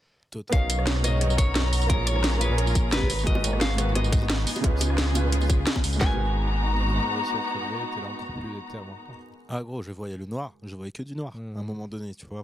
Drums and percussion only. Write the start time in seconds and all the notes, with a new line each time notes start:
0.53 kick, closed hi-hat
0.70 closed hi-hat, tambourine
0.79 cross-stick
0.87 snare, closed hi-hat
0.96 cross-stick
1.04 cross-stick, closed hi-hat, tambourine
1.21 cross-stick, closed hi-hat
1.30 tambourine
1.38 kick, closed hi-hat, tambourine
1.55 snare, closed hi-hat
1.73 open hi-hat, tambourine
1.82 tambourine
1.90 kick, closed hi-hat
2.07 closed hi-hat, tambourine
2.16 cross-stick
2.24 snare, closed hi-hat
2.33 cross-stick
2.41 closed hi-hat, tambourine
2.58 closed hi-hat
2.67 tambourine
2.75 kick, closed hi-hat, tambourine
2.92 snare, closed hi-hat
3.01 kick
3.10 open hi-hat, tambourine
3.19 tambourine
3.27 kick, closed hi-hat
3.35 high bongo
3.44 closed hi-hat, tambourine
3.53 cross-stick
3.61 snare, closed hi-hat, high bongo
3.70 cross-stick
3.78 cross-stick, closed hi-hat, tambourine
3.95 cross-stick, closed hi-hat, high bongo
4.04 tambourine
4.12 kick, closed hi-hat, tambourine
4.22 high bongo
4.30 snare, closed hi-hat
4.47 open hi-hat, tambourine
4.56 tambourine, high bongo
4.64 kick, closed hi-hat
4.81 closed hi-hat, tambourine, high bongo
4.90 cross-stick
4.98 snare, closed hi-hat
5.07 cross-stick
5.15 closed hi-hat, tambourine, high bongo
5.32 closed hi-hat
5.41 tambourine, high bongo
5.50 kick, closed hi-hat, tambourine
5.67 snare, closed hi-hat
5.76 kick, high bongo
5.84 open hi-hat, tambourine
5.93 tambourine
6.01 kick, snare, clap